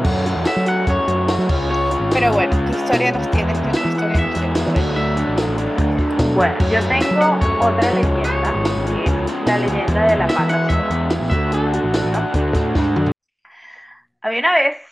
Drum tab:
CC |x-------------x-|----------------|--------------x-|----------------|
HH |--x-x-x-x-x-x---|--x-x-x-x-x-x-x-|x-x-x-x-x-x-x---|--x-x-x-x-x-x-x-|
TB |----x-------x---|----x-------x---|----x-------x---|----x-------x---|
SD |----o-------oo--|----o-------oo--|----o-----o-oo--|----o-----o-o---|
T2 |----------------|----------------|----------------|----------------|
FT |----------------|----------------|----------------|----------------|
BD |o-------o-----o-|--------o-------|o-------o-----o-|--------o-o-o---|

CC |x---------------|----------------|----------------|----------------|
HH |--x-x-x-x-x-x-x-|x-x-x-x-x-x-x-x-|x-x-x-x-x-x-x-x-|x-x-x-x-x-x-----|
TB |----x-------x---|----x-------x---|----x-------x---|----x-----------|
SD |----o-------o---|----o-----o-oo--|----o-------oo--|----o-----o-o---|
T2 |----------------|----------------|----------------|--------------o-|
FT |----------------|----------------|----------------|---------------o|
BD |o-------o-----o-|--------o-------|o-------o-----o-|--------o-o-o---|